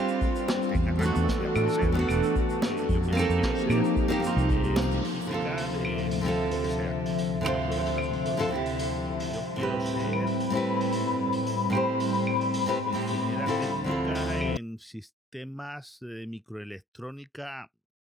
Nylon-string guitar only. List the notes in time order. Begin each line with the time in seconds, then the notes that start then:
Already playing: C4 D4 F4
0.00 G4
0.99 A3 B3
1.03 D4 F#4
1.92 A3 B3
1.97 D4 F#4
3.13 A#3 C4
3.17 D#4 A4
4.08 A#3 C4 D#4 G4
4.20 A#3 C4
4.24 D#4 F4
5.27 D3 C4 E4
5.32 F4 A4
6.21 D3 C4 E4
6.26 F4 A4
7.41 D3 C4 E4
7.46 F4 C5
8.37 D3 C4 F4 A4
8.49 D3 C4 E4
8.55 G4
9.56 A2 C4 E4
9.61 G4 B4
10.50 A2 C4 E4
10.55 G4 B4
11.70 A2 C4 E4
11.75 G4 C5
12.66 A2 C4 E4 G4 B4
12.93 A2 C4 E4 G4 C5
13.46 D3 C4 E4 F4 A4
13.84 D3 C4 E4
13.89 F4 A4